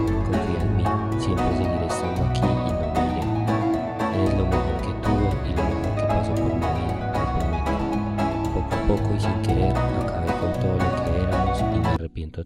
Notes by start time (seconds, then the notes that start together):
0.06 F#1 F#2 A4
0.20 G#4
0.32 F#1 F#3 A3 C#4 F#4 G#4 C#5 G#5
0.46 C#4 F#4 G#4
0.59 G#1 G#2
0.84 A1 A2 A3 C#4 F#4 C#5 G#5
0.98 A#4
1.11 B1 B2 B4
1.25 C#5
1.36 F#3 B3 D#4 F#4 D#5 B5
1.51 D#4 F#4 E5
1.64 F#1 F#2 D#5
1.77 E5
1.89 F#3 B3 D#4 F#4 D#5 F#5 B5
2.04 G5
2.16 B1 B2 F#5
2.30 E5
2.42 F#3 B3 D#4 F#4 D#5 B5
2.57 C#5
2.68 F#1 F#2 D#5
2.83 E5
2.94 F#3 B3 D#4 F#4 D#5 F#5 B5
3.09 D#4 F#4 G5
3.21 A1 A2 A5
3.35 G#5
3.47 E3 A3 C#4 E4 C#5 F#5 A5
3.61 C#4 E4 F5
3.73 E2 E5
3.87 A4
3.99 E3 A3 C#4 E4 C#5 A5
4.13 C#4 E4 E5
4.26 B1 B2 D#5
4.40 E5
4.51 F#3 B3 D#4 F#4 C#5 D#5 B5
4.66 A#4
4.78 A1 F#2 B4
5.03 B1 F#3 B3 D#4 F#4 D#5 B5
5.18 D#4 F#4 C5
5.31 C#2 C#3 C#5
5.44 E4
5.56 E3 G#3 C#4 E4 G#4 E5 G#5
5.70 C#4 E4 C#5
5.83 G#1 D#3 E5
5.97 D#5
6.09 A2 C#4 E4 G#4 E5 G#5
6.24 C#5
6.36 B1 B2 D#5
6.49 E5
6.61 G#1 B2 D#3 B3 C#4 F#4 D#5 F#5 B5
6.75 C#4 F#4 G5
6.88 A1 F#2 F#5
7.01 B4
7.13 B1 B2 D#3 B3 C#4 F#4 D#5 B5
7.27 F#5
7.40 C#2 C#3 E5
7.53 G#5
7.65 E3 G#3 C#4 E4 G#4 E5 G#5 B5
7.79 C#4 E4 A5
7.92 G#1 G#2 G#5
8.06 C#5
8.18 E3 G#3 C#4 E4 G#4 E5 G#5
8.31 C#4 E4 A5
8.45 C#2 C#3
8.70 F#1 E3 A3 B3 C#4 E4 A4 E5 B5
8.97 G#1 D#3
9.22 A1 A2 A3 C#4 E4 A4 E5 B5
9.49 B1 B2 F#5
9.62 E5
9.75 F#3 B3 D#4 F#4 D#5 B5
9.88 D#4 F#4 C#5
10.01 F#1 F#2 D#5
10.16 F#4
10.27 F#3 B3 D#4 F#4 B4 D#5 B5
10.41 D#4 F#4 D#5
10.54 B1 B2 C#5
10.68 F#4
10.79 D#2 F#3 B3 C#4 F#4 B4 C#5 F#5
10.93 C#4 F#4 D#5
11.06 C#2 F#2 C#5
11.20 D#5
11.31 B1 F#3 B3 C#4 F#4 C#5 E5 F#5
11.46 F#5
11.58 A1 A2 E5
11.72 A4
11.83 E3 A3 C#4 E4 C#5 A5 B5